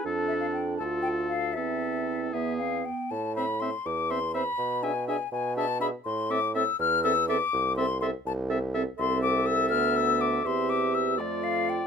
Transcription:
X:1
M:6/8
L:1/16
Q:3/8=81
K:Am
V:1 name="Flute"
z2 e f g2 a2 g2 f2 | e6 e2 f2 g2 | a2 b2 c'2 d'2 c'2 b2- | b2 ^g2 g2 g2 a2 b2 |
c'2 d'2 e'2 f'2 e'2 d'2- | d'2 c'2 c'2 a2 z4 | [K:Ddor] c'2 d'2 e'2 f'2 e'2 d'2 | c'2 d'2 e'2 d2 f2 g2 |]
V:2 name="Oboe"
A6 A6 | A6 ^G4 z2 | z2 e2 e2 z2 e2 e2 | z2 e2 e2 z2 e2 e2 |
z2 e2 e2 z2 e2 e2 | z2 e2 e2 z2 e2 e2 | [K:Ddor] e12 | e6 d6 |]
V:3 name="Clarinet"
D6 F6 | C6 B,2 C2 B,2 | z2 c2 c2 z2 c2 c2 | z2 ^G2 G2 z2 G2 G2 |
z2 A2 A2 z2 A2 A2 | z2 A2 A2 z2 A2 A2 | [K:Ddor] A12 | G6 F6 |]
V:4 name="French horn"
A6 F6 | E8- E z3 | z2 C2 C2 z2 C2 C2 | z2 D2 D2 z2 D2 D2 |
z2 C2 C2 z2 C2 C2 | z2 C2 C2 z2 C2 C2 | [K:Ddor] C6 B,6 | C6 A,6 |]
V:5 name="Bassoon" clef=bass
F,,6 D,,6 | E,,6 E,,4 z2 | A,,6 E,,6 | B,,6 B,,6 |
A,,6 E,,6 | C,,6 C,,6 | [K:Ddor] C,,6 D,,6 | E,,6 F,,6 |]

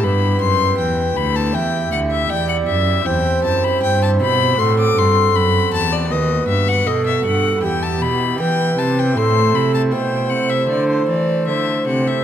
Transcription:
X:1
M:4/4
L:1/16
Q:1/4=79
K:Em
V:1 name="Violin"
b2 c'2 g2 b a g2 f e g f e2 | g2 a b g a b2 c' d' c'2 b2 a d | ^d2 e f d e f2 g a b2 g2 a g | c'2 b a g2 f e d c d2 e2 f e |]
V:2 name="Flute"
B8 e4 d4 | c8 A6 z2 | B4 A4 G4 B4 | A4 c8 c4 |]
V:3 name="Pipe organ"
[B,EG]16 | [CEG]8 [CF]8 | [B,F]8 [B,EG]8 | [A,Ec]16 |]
V:4 name="Pipe organ" clef=bass
G,,2 F,,2 E,,2 D,,2 E,,2 D,,2 E,,2 F,,2 | E,,2 F,,2 G,,2 B,,2 A,,2 G,,2 F,,2 E,,2 | ^D,,2 G,,2 B,,2 G,,2 E,,2 B,,2 E,2 C,2 | A,,2 C,2 B,,2 C,2 D,2 E,2 D,2 C,2 |]
V:5 name="Cello" clef=bass
G,,2 F,,2 E,,2 D,,2 E,,2 D,,2 E,,2 F,,2 | E,,2 F,,2 G,,2 B,,2 A,,2 G,,2 F,,2 E,,2 | ^D,,2 G,,2 B,,2 G,,2 E,,2 B,,2 E,2 C,2 | A,,2 C,2 B,,2 C,2 D,2 E,2 D,2 C,2 |]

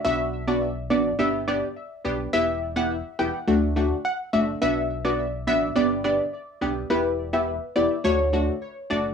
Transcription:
X:1
M:4/4
L:1/16
Q:1/4=105
K:Bm
V:1 name="Synth pluck"
e2 z d z2 d z e z d z4 z | e2 z f z2 g z4 z f z e z | e2 z d z2 e z d z d z4 z | B2 z e z2 d z c3 z3 d z |]
V:2 name="Synth stab"
[B,DF]3 [B,DF] z2 [B,DF] z [B,DG]2 [B,DG] z3 [B,DG]2 | [B,EG]3 [B,EG] z2 [B,EG] z [A,DF]2 [A,DF] z3 [A,DF]2 | [B,DF]3 [B,DF] z2 [B,DF] z [B,DG]2 [B,DG] z3 [B,DG]2 | [B,EG]3 [B,EG] z2 [B,EG] z [A,DF]2 [A,DF] z3 [A,DF]2 |]
V:3 name="Sub bass" clef=bass
B,,,6 A,,,2 G,,,4 z2 B,,,2 | E,,,4- E,,, z E,,, z D,,4 z2 F,,,2 | B,,,6 A,,,2 G,,,4 z2 B,,,2 | E,,,4- E,,, z E,,, z D,,4 z2 F,,,2 |]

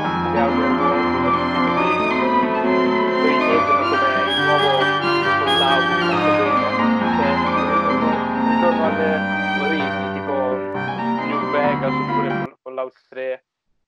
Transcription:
X:1
M:4/4
L:1/16
Q:1/4=136
K:Gphr
V:1 name="Violin"
a3 b c'3 d' c'3 d' c'3 d' | e'3 c' =b3 =a c'3 b c'3 e' | d'3 f' g'3 a' g'2 a'2 g'2 f'2 | g'2 a'2 g'3 f' e'3 d' c'2 b2 |
a b c'2 d' e' d'2 c' b a2 b3 a | g12- g2 z2 | g a b2 c' d' c'2 =b2 c'2 b2 g2 |]
V:2 name="Cello"
A,3 B, C3 D C3 D C3 D | E3 C =B,3 =A, C3 B, C3 E | D3 F G3 A G2 A2 G2 F2 | G2 A2 G3 F E3 D C2 B,2 |
A, B, C2 D E D2 C B, A,2 B,3 A, | G,12- G,2 z2 | G, A, B,2 C D C2 =B,2 C2 B,2 G,2 |]
V:3 name="Grand piano" clef=bass
F,,2 F,2 D2 F,2 F,,2 C,2 D2 F,2 | ^F,,2 =A,2 C2 A,2 ^F,2 A,2 C2 A,2 | G,,2 G,2 D2 G,2 D,2 G,2 D2 G,2 | G,,2 F,2 D2 F,2 A,,2 A,2 C2 A,2 |
F,,2 A,2 C2 A,2 C,2 A,2 C2 A,2 | G,,2 G,2 E2 G,2 G,,2 G,2 D2 G,2 | C,,2 G,2 E2 G,2 D,,2 G,2 F2 G,2 |]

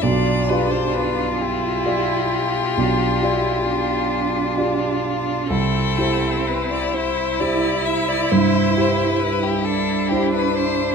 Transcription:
X:1
M:12/8
L:1/16
Q:3/8=44
K:C
V:1 name="Violin"
d2 B c B2 G16 z2 | A4 B d c2 d2 e d c4 B G A2 G B c2 |]
V:2 name="Grand piano"
B,,,2 [FGd]6 [FGd]4 B,,,2 [FGd]6 [FGd]4 | C,,2 [EGc]6 [EGc]4 G,,2 [EGc]6 [EGc]4 |]
V:3 name="Violin"
F24 | E24 |]
V:4 name="Cello"
D6 E6 D2 E2 D8 | C6 E12 D6 |]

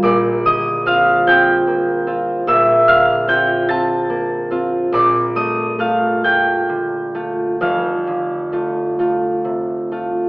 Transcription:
X:1
M:6/8
L:1/8
Q:3/8=47
K:Bb
V:1 name="Harp"
[dfd'f'] [ee'] [ff'] [gg']3 | [=e=e'] [ff'] [gg'] [aa']3 | [dd'] [ee'] [ff'] [gg']3 | [ff']6 |]
V:2 name="Harp"
[B,,,B,,G,B,F] D, [CF] [CF] B, [CF] | [B,,,B,,] D, [CF] [CF] B, [CF] | [B,,,B,,] A, [A,F] [A,F] D, [A,F] | [F,,,F,,] D, [A,F] [A,F] C, [A,F] |]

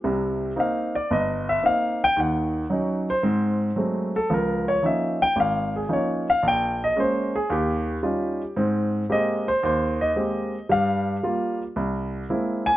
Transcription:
X:1
M:4/4
L:1/8
Q:"Swing" 1/4=113
K:Ab
V:1 name="Grand piano"
z2 f =d e =e f g | _g3 c3 z =A | B d =e g f A d f | g e c A G4 |
z2 e c c e3 | f3 z4 a |]
V:2 name="Grand piano"
[C,,C,]2 [B,CE] z G,,,2 [B,CE] z | [E,,E,]2 [_G,DE] z [A,,C]2 [G,A,=A,C] z | [D,,F,]2 [F,B,DE] z A,,,2 [F,B,DE] z | B,,,2 [A,B,D] z E,,2 [G,DEF] z |
[A,,C]2 [A,B,CG] z E,,2 [A,B,CG] z | [G,,G,]2 [G,B,F] z C,,2 [A,B,C=E] z |]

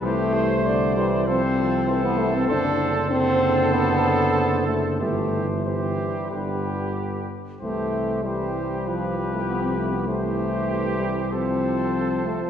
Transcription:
X:1
M:4/4
L:1/16
Q:1/4=97
K:C
V:1 name="Cornet"
c4 d4 c4 c4 | c4 c12 | c4 c4 B6 z2 | c4 c4 B8 |
c8 c8 |]
V:2 name="Trumpet"
G2 c6 A4 A4 | A4 A12 | G4 G4 G6 z2 | G4 G4 G8 |
G8 A8 |]
V:3 name="French horn"
A,6 G,2 C4- C B, A, C | D4 C4 B,6 A,2 | A,3 z G,8- G,2 z2 | A,4 G,4 F,2 G, A, B, C A, B, |
A,6 G,2 C6 A, F, |]
V:4 name="Euphonium" clef=bass
E,4 D,2 E,2 F,2 F,2 E,4 | D,4 D,12 | E,4 E,4 D,6 z2 | E,4 E,4 F,8 |
E,8 F,8 |]
V:5 name="Tuba" clef=bass
C,,16 | ^F,,,16 | G,,,8 G,,,6 z2 | C,,16- |
C,,16 |]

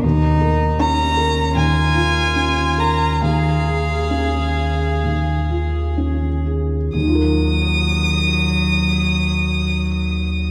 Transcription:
X:1
M:4/4
L:1/8
Q:1/4=67
K:Ebm
V:1 name="Violin"
z2 b2 a3 b | f6 z2 | e'8 |]
V:2 name="Cello"
E2 D2 F4 | A6- A z | G,8 |]
V:3 name="Felt piano"
E,, B D B E,, F D B | E,, A D A E,, F D A | [E,,E,FB]8 |]
V:4 name="Sub bass" clef=bass
E,,8- | E,,8 | E,,8 |]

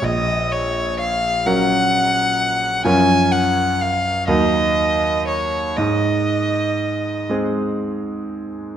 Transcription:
X:1
M:6/8
L:1/8
Q:3/8=41
K:Gblyd
V:1 name="Violin"
e d f g3 | a g f e2 d | e3 z3 |]
V:2 name="Grand piano"
B,,,3 [G,DB]3 | [G,,F,DB]3 [E,,G,EB]3 | A,,3 [A,CA]3 |]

